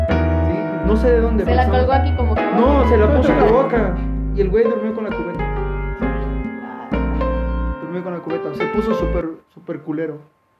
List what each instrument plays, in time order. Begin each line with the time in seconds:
Already playing: upright piano B3 E4 F#4 G#4, clean electric guitar E5
0.08 analog synth bass E2, upright piano D#3 E3 B3 F#4 A#4, low conga
0.54 muted conga
0.83 analog synth bass B1
1.00 muted conga
1.27 high conga
1.46 analog synth bass D#2, upright piano E5, high conga
1.71 low conga
1.92 analog synth bass E2, upright piano F#5
2.19 analog synth bass D#2
2.36 upright piano B3 D#4 E4 F#4 G#4 G#5, high conga
2.65 analog synth bass C#2
2.80 analog synth bass D#2, upright piano B5, muted conga, high conga
3.27 analog synth bass G1, upright piano E3 B3 D#4 F#4 G#4 B5, muted conga, high conga, low conga
3.71 analog synth bass G#1, upright piano G3 A#3 C4, muted conga
4.17 muted conga
4.63 upright piano C5, muted conga
4.91 high conga
5.09 analog synth bass G1, upright piano A#4, muted conga, high conga
5.35 analog synth bass G1, low conga
5.39 upright piano G#4
5.56 upright piano G4
6.00 analog synth bass G#1, upright piano A#3 C4 G4 G#4, high conga
6.44 muted conga, high conga
6.92 analog synth bass A#1, upright piano D3 A3 C4 A#4, muted conga, high conga, low conga
7.21 upright piano C5
7.36 muted conga
7.82 muted conga
8.28 upright piano G4, muted conga
8.55 high conga
8.60 upright piano A4
8.74 analog synth bass A1, muted conga, high conga
8.90 upright piano C5
8.99 analog synth bass A1, low conga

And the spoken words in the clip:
¿Sí? No sé de dónde. Se la colgó aquí como caballo. No, se la puso en la boca. Y el güey durmió con la cubeta. Sí. Guácala. Durmió con la cubeta. Se puso súper, súper culero.